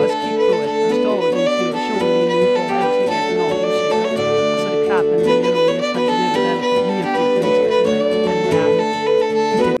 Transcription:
Already playing: fiddle B4
0.01 steel-string acoustic guitar D3 A3 D4 A4
0.10 fiddle A4
0.22 steel-string acoustic guitar D3 A3 D4 A4
0.38 fiddle B4
0.49 steel-string acoustic guitar D3 A3 D4 A4, fiddle A4
0.62 steel-string acoustic guitar D3 A3 D4 A4, fiddle A4
0.82 steel-string acoustic guitar D3 A3 D4 A4
0.89 steel-string acoustic guitar B3 D4 F#4 B4, fiddle B4
1.09 steel-string acoustic guitar D4 F#4 B4
1.19 fiddle B4
1.30 steel-string acoustic guitar B3 D4 F#4 B4, fiddle C#5
1.46 fiddle D5
1.57 steel-string acoustic guitar B3 D4 F#4 B4
1.71 steel-string acoustic guitar B3 D4 F#4 B4, fiddle A4
1.93 steel-string acoustic guitar D4 F#4 B4
2.00 steel-string acoustic guitar G3 B3 D4 G4, fiddle B4
2.21 steel-string acoustic guitar B3 D4 G4
2.28 fiddle B4
2.41 steel-string acoustic guitar G3 B3 D4 G4
2.56 fiddle A4
2.68 steel-string acoustic guitar G3 B3 D4 G4, fiddle G4
2.81 steel-string acoustic guitar G3 B3 D4 G4, fiddle B4
3.00 steel-string acoustic guitar B3 D4 G4
3.06 steel-string acoustic guitar F#3 A3 D4 F#4, fiddle A4
3.27 steel-string acoustic guitar A3 D4 F#4
3.37 fiddle A4
3.48 steel-string acoustic guitar F#3 A3 D4 F#4, fiddle C#5
3.63 fiddle D5
3.75 steel-string acoustic guitar F#3 A3 D4 F#4
3.90 steel-string acoustic guitar F#3 A3 D4 F#4, fiddle A4
4.05 fiddle C#5
4.11 steel-string acoustic guitar A3 D4 F#4
4.16 steel-string acoustic guitar D2 A2 D3 A3 D4 F#4, fiddle D5
4.37 steel-string acoustic guitar D3 A3 D4 F#4
4.57 steel-string acoustic guitar D3 A3 D4 F#4
4.84 steel-string acoustic guitar D3 A3 D4 F#4
4.97 steel-string acoustic guitar D3 A3 D4 F#4
5.18 steel-string acoustic guitar D3 A3 D4 F#4
5.23 steel-string acoustic guitar B3 D4 F#4 B4, fiddle B4
5.42 fiddle B4, steel-string acoustic guitar B4
5.47 steel-string acoustic guitar D4 F#4
5.53 fiddle B4
5.67 steel-string acoustic guitar B3 D4 F#4 B4, fiddle C#5
5.80 fiddle D5
5.94 steel-string acoustic guitar B3 D4 F#4 B4, fiddle B4
6.06 steel-string acoustic guitar B3 D4 F#4 B4, fiddle A4
6.27 steel-string acoustic guitar D4 F#4 B4
6.34 steel-string acoustic guitar G3 B3 D4 G4, fiddle B4
6.54 steel-string acoustic guitar B3 D4 G4
6.61 fiddle B4
6.75 steel-string acoustic guitar G3 B3 D4 G4
6.84 fiddle B4
6.89 fiddle A4
7.02 steel-string acoustic guitar G3 B3 D4 G4, fiddle G4
7.14 steel-string acoustic guitar G3 B3 D4 G4, fiddle B4
7.35 steel-string acoustic guitar B3 D4 G4
7.42 steel-string acoustic guitar F#3 A3 D4 F#4, fiddle B4
7.63 steel-string acoustic guitar A3 D4 F#4
7.70 fiddle B4
7.84 steel-string acoustic guitar F#3 A3 D4 F#4, fiddle C#5
8.00 fiddle D5
8.11 steel-string acoustic guitar F#3 A3 D4 F#4
8.24 steel-string acoustic guitar F#3 A3 D4 F#4, fiddle A4
8.44 steel-string acoustic guitar A3 D4 F#4
8.51 steel-string acoustic guitar A2 D3 E3 A3 D4 A4, fiddle B4
8.72 steel-string acoustic guitar D3 A3 D4 A4
8.79 fiddle A4
8.92 steel-string acoustic guitar D3 A3 D4 A4
9.06 fiddle B4
9.17 steel-string acoustic guitar D3 A3 D4 A4, fiddle A4
9.29 steel-string acoustic guitar D3 A3 D4 A4
9.34 fiddle A4
9.51 steel-string acoustic guitar D3 A3 D4 A4
9.57 steel-string acoustic guitar B3 D4 F#4 B4, flute B4
9.61 fiddle B4
9.73 flute B4

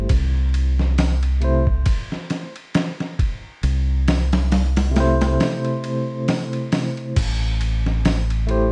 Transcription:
Already playing: tine electric piano C5
0.09 fingered electric bass C2, kick, ride
0.54 ride
0.79 snare
0.98 snare, open hi-hat
1.23 ride
1.40 tine electric piano C3 A3 E4, ride
1.44 tine electric piano C5
1.67 kick
1.86 kick, ride
2.12 snare
2.30 snare, ride
2.56 ride
2.74 snare, ride
3.00 snare
3.19 kick, ride
3.63 fingered electric bass C2, ride
4.08 snare, open hi-hat
4.33 snare, open hi-hat
4.52 snare, open hi-hat
4.76 snare, open hi-hat
4.91 tine electric piano C3 A3
4.96 tine electric piano E4, snare, open hi-hat
5.00 tine electric piano C5
5.21 snare, open hi-hat
5.40 snare, open hi-hat
5.65 ride
5.84 ride
6.28 snare, open hi-hat
6.53 ride
6.72 snare, open hi-hat
6.97 ride
7.16 fingered electric bass A1, kick, crash, ride
7.61 ride
7.86 snare
8.05 snare, open hi-hat
8.30 ride
8.47 tine electric piano A3 E4 G4, ride
8.51 tine electric piano C5

